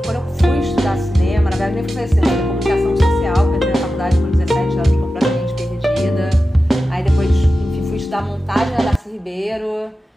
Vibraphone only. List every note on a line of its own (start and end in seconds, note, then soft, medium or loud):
0.39 0.95 G3 medium
0.39 0.95 C4 medium
0.39 0.96 D#4 medium
0.39 0.96 F4 medium
0.39 0.97 A#4 medium
1.13 2.19 G3 medium
1.13 2.19 C4 medium
1.13 2.20 D#4 medium
1.13 2.20 F4 medium
1.13 1.23 A4 medium
1.23 2.24 A#4 medium
2.24 2.99 G3 medium
2.24 2.98 C4 medium
2.24 2.99 D#4 medium
2.24 3.00 F4 medium
2.24 3.01 A#4 medium
2.98 4.04 G#3 medium
2.98 4.05 C4 medium
2.98 4.05 D#4 medium
2.98 4.06 F4 medium
2.98 3.09 G#4 medium
3.08 4.09 A#4 medium
4.09 5.15 G#3 medium
4.09 5.16 C4 medium
4.09 5.16 D#4 medium
4.09 5.17 F4 medium
4.09 5.17 G4 medium
5.94 6.24 G3 medium
5.94 6.24 C4 medium
5.94 6.24 D4 medium
5.94 6.25 F4 medium
5.94 6.25 A4 medium
7.06 8.12 G3 medium
7.06 8.12 C4 medium
7.06 8.13 D4 medium
7.06 8.13 F4 medium
7.06 8.14 A4 medium
8.90 8.95 G3 medium
8.90 8.95 C4 medium
8.90 8.95 D4 medium